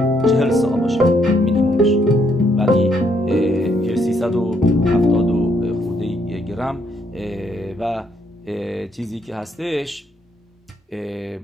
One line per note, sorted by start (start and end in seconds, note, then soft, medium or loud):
0.00 0.98 C3 medium
0.00 0.16 C4 soft
0.00 0.40 G4 soft
0.00 0.25 E5 medium
0.24 0.66 A#3 soft
0.24 0.50 A4 medium
0.49 0.91 C4 soft
0.49 1.00 A#4 medium
0.76 1.01 A#3 soft
1.00 2.63 F2 soft
1.00 1.79 C5 medium
1.27 1.69 G#3 soft
1.55 1.97 C4 soft
1.79 2.25 G#3 soft
1.79 2.05 G#4 medium
2.07 2.55 C3 soft
2.07 2.67 G#4 medium
2.40 2.69 G#3 soft
2.68 4.59 F#2 soft
2.68 3.31 C5 medium
3.01 3.51 A#3 soft
3.30 3.83 D#4 soft
3.30 4.28 A#4 soft
3.64 4.16 F#3 soft
3.96 4.49 A#3 soft
4.29 4.62 F#3 soft
4.62 8.97 A#1 soft
4.72 9.07 F2 soft
4.82 9.17 F3 soft
4.93 9.28 A#3 soft
5.03 9.38 D4 soft
5.14 9.49 F4 soft